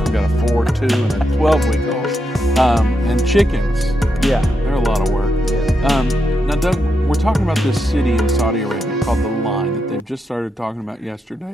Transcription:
<<
  \new Staff \with { instrumentName = "Synth texture" } { \time 4/4 \key des \mixolydian \tempo 4 = 144 <ces' f' des''>1~ | <ces' f' des''>1 | <bes ges' ees''>1~ | <bes ges' ees''>1 |
<ces' f' des''>1~ | <ces' f' des''>1 | }
  \new Staff \with { instrumentName = "Ambient pad" } { \time 4/4 \key des \mixolydian <des des' f' ces''>1~ | <des des' f' ces''>1 | <ees ees' ges' bes'>1~ | <ees ees' ges' bes'>1 |
<des des' f' ces''>1~ | <des des' f' ces''>1 | }
  \new Staff \with { instrumentName = "808-style bass" } { \clef bass \time 4/4 \key des \mixolydian des,4. aes,4 des,4.~ | des,16 r4 r16 des,4 ces,4. | ees,,4. ees,,4 ees,,4.~ | ees,,4. ees,,2~ ees,,8 |
des,4. aes,4 des,4.~ | des,16 r4 r16 des,8 r2 | }
  \new DrumStaff \with { instrumentName = "Drums" } \drummode { \time 4/4 <hh bd>4 hh8 <hh bd ss>8 <hh sn>8 <hh bd>8 r8 <hh ss>16 hh16 | hh8. ss16 hh8 <hho bd>8 <hh sn>8 <hh bd>8 r8 hh8 | <hh bd>4 hh8 <hh bd ss>8 <hh sn>8 <hh bd>8 r8 <hh ss>16 hh16 | hh4 hh8 <hh bd>8 <hh sn>8 hh8 r8 hh16 hh16 |
<hh bd>4 hh8 <hh bd ss>8 <hh sn>8 <hh bd>8 r8 <hh ss>16 hh16 | hh8. ss16 hh8 <hho bd>8 r4 r4 | }
>>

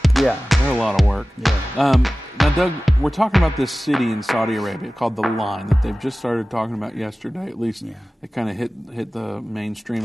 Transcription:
\new DrumStaff \with { instrumentName = "Drums" } \drummode { \time 4/4 \tempo 4 = 127 bd16 hc8. <hc bd>4 bd4 <hc bd>4 | bd16 hc8. <hc bd>4 bd4 <hc bd>4 | r16 hc8. hc4 r4 hc4 | <cymc bd>4 r4 r4 r4 |
r4 r4 r4 r4 | }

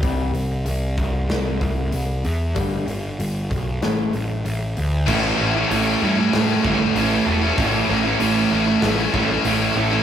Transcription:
<<
  \new Staff \with { instrumentName = "Distorted electric guitar" } { \time 4/4 \key a \mixolydian \tempo 4 = 96 r1 | r1 | <a, e a cis' e'>8 <e a cis' e'>8 <a, e a cis' e'>16 <a cis' e'>16 <e a cis' e'>16 <a cis' e'>8 <a cis' e'>16 <e a cis' e'>8 <a, e a cis' e'>16 <a cis' e'>8 <a cis' e'>16 | <a, e a cis' e'>8 <e a cis' e'>8 <a, e a cis' e'>16 <a cis' e'>16 <e a cis' e'>16 <a cis' e'>8 <a cis' e'>16 <e a cis' e'>8 <a, e a cis' e'>16 <a cis' e'>8 <a cis' e'>16 | }
  \new Staff \with { instrumentName = "Overdriven electric guitar" } { \time 4/4 \key a \mixolydian r1 | r1 | <a, e a cis' e'>8. <a cis' e'>16 <a, e a cis' e'>8 <e a cis' e'>8. r16 <e a cis' e'>8 <a, e a cis' e'>8 <e a cis' e'>16 <a cis' e'>16 | <a, e a cis' e'>8. <a cis' e'>16 <a, e a cis' e'>8 <e a cis' e'>8. r16 <e a cis' e'>8 <a, e a cis' e'>8 <e a cis' e'>16 <a cis' e'>16 | }
  \new Staff \with { instrumentName = "Overdriven electric guitar" } { \clef bass \time 4/4 \key a \mixolydian r1 | r1 | <a, e a>8 <a, e a>8 <a, e a>8 <a, e a>8 <a, e a>8 <a, e a>8 <a, e a>8 <a, e a>8 | <a, e a>8 <a, e a>8 <a, e a>8 <a, e a>8 <a, e a>8 <a, e a>8 <a, e a>8 <a, e a>8 | }
  \new Staff \with { instrumentName = "Steel-string acoustic guitar" } { \clef bass \time 4/4 \key a \mixolydian <c e g>8 <c e>8 <c e>8 <c e>8 <c e>8 <c e>8 <c e>8 <c e>8 | <g, d g>8 <g, d>8 <g, d>8 <g, d>8 <a, e a>8 <a, e>8 <a, e>8 <a, e>8 | r1 | r1 | }
  \new Staff \with { instrumentName = "Picked electric bass" } { \clef bass \time 4/4 \key a \mixolydian c,8 c,8 c,8 c,8 c,8 c,8 c,8 e,8 | g,,8 g,,8 g,,8 b,,8 a,,8 a,,8 a,,8 d,8 | a,,8 a,,8 a,,8 g,8 a,8 g,,8 a,,8 e,,8 | a,,8 a,,8 a,,8 a,,8 a,,8 a,,8 a,,8 a,,8 | }
  \new DrumStaff \with { instrumentName = "Drums" } \drummode { \time 4/4 <hho bd>8 hho8 hho8 <hho bd>8 <hho sn>8 <hho bd>8 hho8 hho8 | <hho bd>8 hho8 hho8 <hho bd>8 <hho sn>8 hho8 hho8 hho8 | <cymc bd>4 hho4 <hho sn>8 bd8 hho4 | <hho bd>4 hho4 <hho sn>8 bd8 hho4 | }
>>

